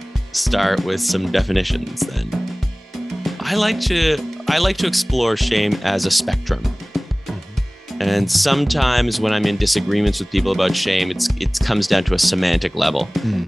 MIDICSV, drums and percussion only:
0, 0, Header, 1, 2, 480
1, 0, Start_track
1, 0, Tempo, 619835
1, 1080, Time_signature, 4, 2, 24, 8
1, 10405, End_track
2, 0, Start_track
2, 0, Title_t, "Drums"
2, 9, Note_on_c, 9, 51, 52
2, 87, Note_off_c, 9, 51, 0
2, 120, Note_on_c, 9, 36, 65
2, 125, Note_on_c, 9, 44, 71
2, 125, Note_on_c, 9, 51, 66
2, 198, Note_off_c, 9, 36, 0
2, 203, Note_off_c, 9, 44, 0
2, 203, Note_off_c, 9, 51, 0
2, 361, Note_on_c, 9, 36, 68
2, 365, Note_on_c, 9, 63, 68
2, 367, Note_on_c, 9, 44, 77
2, 367, Note_on_c, 9, 51, 60
2, 438, Note_off_c, 9, 36, 0
2, 442, Note_off_c, 9, 63, 0
2, 444, Note_off_c, 9, 44, 0
2, 444, Note_off_c, 9, 51, 0
2, 485, Note_on_c, 9, 64, 58
2, 487, Note_on_c, 9, 51, 57
2, 562, Note_off_c, 9, 64, 0
2, 564, Note_off_c, 9, 51, 0
2, 599, Note_on_c, 9, 44, 78
2, 599, Note_on_c, 9, 51, 69
2, 607, Note_on_c, 9, 38, 101
2, 676, Note_off_c, 9, 44, 0
2, 676, Note_off_c, 9, 51, 0
2, 684, Note_off_c, 9, 38, 0
2, 722, Note_on_c, 9, 63, 62
2, 799, Note_off_c, 9, 63, 0
2, 838, Note_on_c, 9, 44, 76
2, 838, Note_on_c, 9, 51, 53
2, 844, Note_on_c, 9, 64, 58
2, 916, Note_off_c, 9, 44, 0
2, 916, Note_off_c, 9, 51, 0
2, 922, Note_off_c, 9, 64, 0
2, 962, Note_on_c, 9, 63, 75
2, 970, Note_on_c, 9, 38, 30
2, 1040, Note_off_c, 9, 63, 0
2, 1048, Note_off_c, 9, 38, 0
2, 1078, Note_on_c, 9, 36, 101
2, 1080, Note_on_c, 9, 44, 69
2, 1080, Note_on_c, 9, 51, 65
2, 1156, Note_off_c, 9, 36, 0
2, 1157, Note_off_c, 9, 44, 0
2, 1157, Note_off_c, 9, 51, 0
2, 1199, Note_on_c, 9, 36, 68
2, 1277, Note_off_c, 9, 36, 0
2, 1318, Note_on_c, 9, 36, 68
2, 1321, Note_on_c, 9, 63, 65
2, 1322, Note_on_c, 9, 44, 84
2, 1322, Note_on_c, 9, 51, 57
2, 1396, Note_off_c, 9, 36, 0
2, 1399, Note_off_c, 9, 44, 0
2, 1399, Note_off_c, 9, 51, 0
2, 1399, Note_off_c, 9, 63, 0
2, 1445, Note_on_c, 9, 51, 57
2, 1453, Note_on_c, 9, 38, 32
2, 1522, Note_off_c, 9, 51, 0
2, 1530, Note_off_c, 9, 38, 0
2, 1555, Note_on_c, 9, 44, 73
2, 1555, Note_on_c, 9, 51, 72
2, 1563, Note_on_c, 9, 38, 102
2, 1633, Note_off_c, 9, 44, 0
2, 1633, Note_off_c, 9, 51, 0
2, 1640, Note_off_c, 9, 38, 0
2, 1676, Note_on_c, 9, 36, 65
2, 1754, Note_off_c, 9, 36, 0
2, 1795, Note_on_c, 9, 44, 83
2, 1795, Note_on_c, 9, 51, 60
2, 1803, Note_on_c, 9, 63, 65
2, 1803, Note_on_c, 9, 64, 72
2, 1872, Note_off_c, 9, 44, 0
2, 1872, Note_off_c, 9, 51, 0
2, 1881, Note_off_c, 9, 63, 0
2, 1881, Note_off_c, 9, 64, 0
2, 1916, Note_on_c, 9, 51, 57
2, 1924, Note_on_c, 9, 38, 27
2, 1994, Note_off_c, 9, 51, 0
2, 2001, Note_off_c, 9, 38, 0
2, 2034, Note_on_c, 9, 44, 76
2, 2034, Note_on_c, 9, 51, 69
2, 2035, Note_on_c, 9, 36, 68
2, 2111, Note_off_c, 9, 44, 0
2, 2111, Note_off_c, 9, 51, 0
2, 2112, Note_off_c, 9, 36, 0
2, 2274, Note_on_c, 9, 44, 75
2, 2274, Note_on_c, 9, 51, 60
2, 2283, Note_on_c, 9, 63, 65
2, 2351, Note_off_c, 9, 44, 0
2, 2351, Note_off_c, 9, 51, 0
2, 2360, Note_off_c, 9, 63, 0
2, 2399, Note_on_c, 9, 51, 65
2, 2409, Note_on_c, 9, 64, 54
2, 2476, Note_off_c, 9, 51, 0
2, 2486, Note_off_c, 9, 64, 0
2, 2516, Note_on_c, 9, 44, 71
2, 2516, Note_on_c, 9, 51, 73
2, 2524, Note_on_c, 9, 38, 95
2, 2594, Note_off_c, 9, 44, 0
2, 2594, Note_off_c, 9, 51, 0
2, 2602, Note_off_c, 9, 38, 0
2, 2640, Note_on_c, 9, 63, 60
2, 2718, Note_off_c, 9, 63, 0
2, 2754, Note_on_c, 9, 44, 74
2, 2754, Note_on_c, 9, 51, 59
2, 2758, Note_on_c, 9, 64, 54
2, 2831, Note_off_c, 9, 44, 0
2, 2831, Note_off_c, 9, 51, 0
2, 2835, Note_off_c, 9, 64, 0
2, 2877, Note_on_c, 9, 63, 64
2, 2878, Note_on_c, 9, 51, 58
2, 2885, Note_on_c, 9, 38, 28
2, 2954, Note_off_c, 9, 63, 0
2, 2955, Note_off_c, 9, 51, 0
2, 2963, Note_off_c, 9, 38, 0
2, 2992, Note_on_c, 9, 36, 102
2, 2996, Note_on_c, 9, 44, 71
2, 2996, Note_on_c, 9, 51, 69
2, 3070, Note_off_c, 9, 36, 0
2, 3074, Note_off_c, 9, 44, 0
2, 3074, Note_off_c, 9, 51, 0
2, 3113, Note_on_c, 9, 36, 63
2, 3190, Note_off_c, 9, 36, 0
2, 3231, Note_on_c, 9, 44, 91
2, 3231, Note_on_c, 9, 51, 69
2, 3239, Note_on_c, 9, 63, 68
2, 3309, Note_off_c, 9, 44, 0
2, 3309, Note_off_c, 9, 51, 0
2, 3317, Note_off_c, 9, 63, 0
2, 3352, Note_on_c, 9, 51, 58
2, 3430, Note_off_c, 9, 51, 0
2, 3466, Note_on_c, 9, 44, 75
2, 3466, Note_on_c, 9, 51, 82
2, 3474, Note_on_c, 9, 38, 101
2, 3544, Note_off_c, 9, 44, 0
2, 3544, Note_off_c, 9, 51, 0
2, 3552, Note_off_c, 9, 38, 0
2, 3591, Note_on_c, 9, 36, 64
2, 3668, Note_off_c, 9, 36, 0
2, 3710, Note_on_c, 9, 44, 84
2, 3710, Note_on_c, 9, 51, 65
2, 3715, Note_on_c, 9, 63, 64
2, 3715, Note_on_c, 9, 64, 64
2, 3788, Note_off_c, 9, 44, 0
2, 3788, Note_off_c, 9, 51, 0
2, 3792, Note_off_c, 9, 63, 0
2, 3792, Note_off_c, 9, 64, 0
2, 3831, Note_on_c, 9, 51, 57
2, 3908, Note_off_c, 9, 51, 0
2, 3948, Note_on_c, 9, 36, 72
2, 3950, Note_on_c, 9, 44, 73
2, 3950, Note_on_c, 9, 51, 74
2, 4025, Note_off_c, 9, 36, 0
2, 4027, Note_off_c, 9, 44, 0
2, 4027, Note_off_c, 9, 51, 0
2, 4186, Note_on_c, 9, 44, 81
2, 4186, Note_on_c, 9, 51, 57
2, 4188, Note_on_c, 9, 36, 64
2, 4195, Note_on_c, 9, 63, 61
2, 4264, Note_off_c, 9, 44, 0
2, 4264, Note_off_c, 9, 51, 0
2, 4265, Note_off_c, 9, 36, 0
2, 4273, Note_off_c, 9, 63, 0
2, 4308, Note_on_c, 9, 51, 58
2, 4315, Note_on_c, 9, 64, 57
2, 4385, Note_off_c, 9, 51, 0
2, 4393, Note_off_c, 9, 64, 0
2, 4426, Note_on_c, 9, 44, 79
2, 4426, Note_on_c, 9, 51, 69
2, 4434, Note_on_c, 9, 38, 95
2, 4503, Note_off_c, 9, 44, 0
2, 4503, Note_off_c, 9, 51, 0
2, 4511, Note_off_c, 9, 38, 0
2, 4556, Note_on_c, 9, 63, 57
2, 4633, Note_off_c, 9, 63, 0
2, 4668, Note_on_c, 9, 44, 82
2, 4668, Note_on_c, 9, 51, 49
2, 4673, Note_on_c, 9, 64, 55
2, 4676, Note_on_c, 9, 38, 29
2, 4746, Note_off_c, 9, 44, 0
2, 4746, Note_off_c, 9, 51, 0
2, 4751, Note_off_c, 9, 64, 0
2, 4753, Note_off_c, 9, 38, 0
2, 4798, Note_on_c, 9, 63, 62
2, 4875, Note_off_c, 9, 63, 0
2, 4900, Note_on_c, 9, 44, 71
2, 4900, Note_on_c, 9, 51, 72
2, 4905, Note_on_c, 9, 36, 97
2, 4977, Note_off_c, 9, 44, 0
2, 4977, Note_off_c, 9, 51, 0
2, 4983, Note_off_c, 9, 36, 0
2, 5028, Note_on_c, 9, 36, 74
2, 5105, Note_off_c, 9, 36, 0
2, 5145, Note_on_c, 9, 44, 87
2, 5145, Note_on_c, 9, 51, 59
2, 5147, Note_on_c, 9, 36, 73
2, 5155, Note_on_c, 9, 63, 65
2, 5223, Note_off_c, 9, 44, 0
2, 5223, Note_off_c, 9, 51, 0
2, 5224, Note_off_c, 9, 36, 0
2, 5233, Note_off_c, 9, 63, 0
2, 5265, Note_on_c, 9, 51, 52
2, 5273, Note_on_c, 9, 38, 30
2, 5343, Note_off_c, 9, 51, 0
2, 5350, Note_off_c, 9, 38, 0
2, 5379, Note_on_c, 9, 44, 77
2, 5379, Note_on_c, 9, 51, 64
2, 5387, Note_on_c, 9, 38, 102
2, 5456, Note_off_c, 9, 44, 0
2, 5456, Note_off_c, 9, 51, 0
2, 5464, Note_off_c, 9, 38, 0
2, 5507, Note_on_c, 9, 36, 66
2, 5584, Note_off_c, 9, 36, 0
2, 5623, Note_on_c, 9, 44, 86
2, 5623, Note_on_c, 9, 51, 58
2, 5641, Note_on_c, 9, 64, 68
2, 5700, Note_off_c, 9, 44, 0
2, 5700, Note_off_c, 9, 51, 0
2, 5719, Note_off_c, 9, 64, 0
2, 5749, Note_on_c, 9, 51, 52
2, 5826, Note_off_c, 9, 51, 0
2, 5863, Note_on_c, 9, 44, 72
2, 5863, Note_on_c, 9, 51, 72
2, 5867, Note_on_c, 9, 36, 71
2, 5940, Note_off_c, 9, 44, 0
2, 5940, Note_off_c, 9, 51, 0
2, 5945, Note_off_c, 9, 36, 0
2, 6102, Note_on_c, 9, 44, 82
2, 6102, Note_on_c, 9, 51, 55
2, 6122, Note_on_c, 9, 63, 65
2, 6180, Note_off_c, 9, 44, 0
2, 6180, Note_off_c, 9, 51, 0
2, 6199, Note_off_c, 9, 63, 0
2, 6227, Note_on_c, 9, 51, 61
2, 6241, Note_on_c, 9, 64, 55
2, 6304, Note_off_c, 9, 51, 0
2, 6318, Note_off_c, 9, 64, 0
2, 6346, Note_on_c, 9, 44, 69
2, 6346, Note_on_c, 9, 48, 54
2, 6423, Note_off_c, 9, 44, 0
2, 6423, Note_off_c, 9, 48, 0
2, 6467, Note_on_c, 9, 47, 59
2, 6544, Note_off_c, 9, 47, 0
2, 6589, Note_on_c, 9, 44, 73
2, 6594, Note_on_c, 9, 64, 66
2, 6597, Note_on_c, 9, 38, 74
2, 6667, Note_off_c, 9, 44, 0
2, 6671, Note_off_c, 9, 64, 0
2, 6674, Note_off_c, 9, 38, 0
2, 6711, Note_on_c, 9, 43, 77
2, 6715, Note_on_c, 9, 63, 61
2, 6789, Note_off_c, 9, 43, 0
2, 6793, Note_off_c, 9, 63, 0
2, 6828, Note_on_c, 9, 44, 74
2, 6828, Note_on_c, 9, 51, 70
2, 6832, Note_on_c, 9, 36, 92
2, 6905, Note_off_c, 9, 44, 0
2, 6905, Note_off_c, 9, 51, 0
2, 6910, Note_off_c, 9, 36, 0
2, 6954, Note_on_c, 9, 36, 65
2, 7031, Note_off_c, 9, 36, 0
2, 7072, Note_on_c, 9, 44, 87
2, 7072, Note_on_c, 9, 51, 66
2, 7080, Note_on_c, 9, 63, 63
2, 7149, Note_off_c, 9, 44, 0
2, 7149, Note_off_c, 9, 51, 0
2, 7158, Note_off_c, 9, 63, 0
2, 7191, Note_on_c, 9, 51, 57
2, 7269, Note_off_c, 9, 51, 0
2, 7307, Note_on_c, 9, 44, 80
2, 7307, Note_on_c, 9, 51, 81
2, 7314, Note_on_c, 9, 38, 107
2, 7384, Note_off_c, 9, 44, 0
2, 7384, Note_off_c, 9, 51, 0
2, 7392, Note_off_c, 9, 38, 0
2, 7434, Note_on_c, 9, 36, 59
2, 7512, Note_off_c, 9, 36, 0
2, 7550, Note_on_c, 9, 44, 93
2, 7550, Note_on_c, 9, 51, 72
2, 7562, Note_on_c, 9, 63, 61
2, 7562, Note_on_c, 9, 64, 59
2, 7627, Note_off_c, 9, 44, 0
2, 7627, Note_off_c, 9, 51, 0
2, 7639, Note_off_c, 9, 63, 0
2, 7639, Note_off_c, 9, 64, 0
2, 7676, Note_on_c, 9, 51, 57
2, 7754, Note_off_c, 9, 51, 0
2, 7795, Note_on_c, 9, 36, 72
2, 7797, Note_on_c, 9, 44, 82
2, 7797, Note_on_c, 9, 51, 73
2, 7872, Note_off_c, 9, 36, 0
2, 7874, Note_off_c, 9, 44, 0
2, 7874, Note_off_c, 9, 51, 0
2, 8035, Note_on_c, 9, 36, 63
2, 8040, Note_on_c, 9, 44, 80
2, 8040, Note_on_c, 9, 51, 58
2, 8041, Note_on_c, 9, 63, 63
2, 8113, Note_off_c, 9, 36, 0
2, 8118, Note_off_c, 9, 44, 0
2, 8118, Note_off_c, 9, 51, 0
2, 8118, Note_off_c, 9, 63, 0
2, 8162, Note_on_c, 9, 51, 64
2, 8168, Note_on_c, 9, 64, 56
2, 8239, Note_off_c, 9, 51, 0
2, 8245, Note_off_c, 9, 64, 0
2, 8276, Note_on_c, 9, 44, 73
2, 8276, Note_on_c, 9, 51, 78
2, 8284, Note_on_c, 9, 38, 103
2, 8354, Note_off_c, 9, 44, 0
2, 8354, Note_off_c, 9, 51, 0
2, 8362, Note_off_c, 9, 38, 0
2, 8406, Note_on_c, 9, 63, 59
2, 8483, Note_off_c, 9, 63, 0
2, 8513, Note_on_c, 9, 44, 75
2, 8513, Note_on_c, 9, 51, 50
2, 8521, Note_on_c, 9, 38, 27
2, 8522, Note_on_c, 9, 64, 52
2, 8590, Note_off_c, 9, 44, 0
2, 8590, Note_off_c, 9, 51, 0
2, 8598, Note_off_c, 9, 38, 0
2, 8600, Note_off_c, 9, 64, 0
2, 8640, Note_on_c, 9, 63, 63
2, 8718, Note_off_c, 9, 63, 0
2, 8747, Note_on_c, 9, 44, 72
2, 8747, Note_on_c, 9, 51, 67
2, 8751, Note_on_c, 9, 36, 87
2, 8825, Note_off_c, 9, 44, 0
2, 8825, Note_off_c, 9, 51, 0
2, 8829, Note_off_c, 9, 36, 0
2, 8873, Note_on_c, 9, 36, 66
2, 8950, Note_off_c, 9, 36, 0
2, 8987, Note_on_c, 9, 44, 85
2, 8987, Note_on_c, 9, 51, 64
2, 8990, Note_on_c, 9, 36, 81
2, 8997, Note_on_c, 9, 63, 61
2, 9065, Note_off_c, 9, 44, 0
2, 9065, Note_off_c, 9, 51, 0
2, 9068, Note_off_c, 9, 36, 0
2, 9075, Note_off_c, 9, 63, 0
2, 9108, Note_on_c, 9, 51, 54
2, 9116, Note_on_c, 9, 38, 33
2, 9185, Note_off_c, 9, 51, 0
2, 9193, Note_off_c, 9, 38, 0
2, 9226, Note_on_c, 9, 44, 79
2, 9226, Note_on_c, 9, 51, 71
2, 9233, Note_on_c, 9, 38, 101
2, 9303, Note_off_c, 9, 44, 0
2, 9303, Note_off_c, 9, 51, 0
2, 9311, Note_off_c, 9, 38, 0
2, 9352, Note_on_c, 9, 36, 69
2, 9429, Note_off_c, 9, 36, 0
2, 9463, Note_on_c, 9, 44, 83
2, 9463, Note_on_c, 9, 51, 56
2, 9475, Note_on_c, 9, 63, 56
2, 9475, Note_on_c, 9, 64, 61
2, 9540, Note_off_c, 9, 44, 0
2, 9540, Note_off_c, 9, 51, 0
2, 9552, Note_off_c, 9, 63, 0
2, 9552, Note_off_c, 9, 64, 0
2, 9588, Note_on_c, 9, 51, 58
2, 9595, Note_on_c, 9, 38, 30
2, 9665, Note_off_c, 9, 51, 0
2, 9673, Note_off_c, 9, 38, 0
2, 9704, Note_on_c, 9, 44, 73
2, 9704, Note_on_c, 9, 51, 64
2, 9709, Note_on_c, 9, 36, 74
2, 9781, Note_off_c, 9, 44, 0
2, 9781, Note_off_c, 9, 51, 0
2, 9786, Note_off_c, 9, 36, 0
2, 9943, Note_on_c, 9, 44, 81
2, 9943, Note_on_c, 9, 51, 55
2, 9954, Note_on_c, 9, 63, 66
2, 10021, Note_off_c, 9, 44, 0
2, 10021, Note_off_c, 9, 51, 0
2, 10032, Note_off_c, 9, 63, 0
2, 10065, Note_on_c, 9, 51, 63
2, 10075, Note_on_c, 9, 64, 53
2, 10142, Note_off_c, 9, 51, 0
2, 10152, Note_off_c, 9, 64, 0
2, 10182, Note_on_c, 9, 44, 74
2, 10182, Note_on_c, 9, 51, 68
2, 10190, Note_on_c, 9, 38, 100
2, 10260, Note_off_c, 9, 44, 0
2, 10260, Note_off_c, 9, 51, 0
2, 10268, Note_off_c, 9, 38, 0
2, 10319, Note_on_c, 9, 63, 59
2, 10396, Note_off_c, 9, 63, 0
2, 10405, End_track
0, 0, End_of_file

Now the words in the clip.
start with some definitions then. I like to I like to explore shame as a spectrum. Mm-hmm. And sometimes when I'm in disagreements with people about shame, it's it comes down to a semantic level. Mm-hmm.